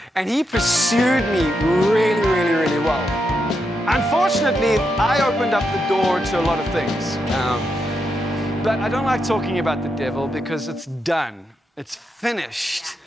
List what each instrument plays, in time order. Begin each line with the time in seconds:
0.53 picked electric bass A#1, overdriven electric guitar F3 A#3 D4 F4, analog synth lead F5, kick, open hi-hat
0.76 analog synth lead D5
0.98 picked electric bass A#2, snare, open hi-hat
1.17 overdriven electric guitar A#3 D4 F4, analog synth lead C5, kick
1.21 overdriven electric guitar F3
1.30 picked electric bass F2
1.40 analog synth lead A#4, kick, open hi-hat
1.61 picked electric bass D2, kick
1.81 analog synth lead A#4, snare, open hi-hat
1.93 picked electric bass A#2
2.22 picked electric bass A#1, overdriven electric guitar F3 A#3 D4 F4, analog synth lead C5, kick, open hi-hat
2.66 picked electric bass A#2, analog synth lead A#4, snare, open hi-hat
2.84 overdriven electric guitar F3 A#3 D4 F4, kick
2.97 picked electric bass F2
3.08 analog synth lead A#4, kick, open hi-hat
3.29 picked electric bass D2, kick
3.50 snare, open hi-hat
3.61 picked electric bass A1
3.91 picked electric bass G1, overdriven electric guitar A#3 D4 G4, analog synth lead F5, kick, open hi-hat
4.14 analog synth lead D5
4.34 picked electric bass G2, snare, open hi-hat
4.55 overdriven electric guitar A#3 D4 G4, analog synth lead C5, kick
4.67 picked electric bass D2
4.76 analog synth lead D5, kick, open hi-hat
4.97 picked electric bass A#1, kick
5.08 analog synth lead D5
5.18 snare, open hi-hat
5.29 picked electric bass G2
5.37 analog synth lead F5
5.59 picked electric bass G1, overdriven electric guitar A#3 D4 G4, analog synth lead G5, kick, open hi-hat
6.03 picked electric bass G2, snare, open hi-hat
6.23 overdriven electric guitar A#3 D4 G4, kick
6.35 picked electric bass D2
6.45 kick, open hi-hat
6.66 picked electric bass A#1, kick
6.87 picked electric bass A1, snare, open hi-hat
7.08 picked electric bass G1, snare
7.27 picked electric bass G1, overdriven electric guitar A#3 D4 G4, snare, floor tom, open hi-hat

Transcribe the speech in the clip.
And he pursued me really, really, really well. Unfortunately, I opened up the door to a lot of things. Um, but I don't like talking about the devil because it's done, it's finished.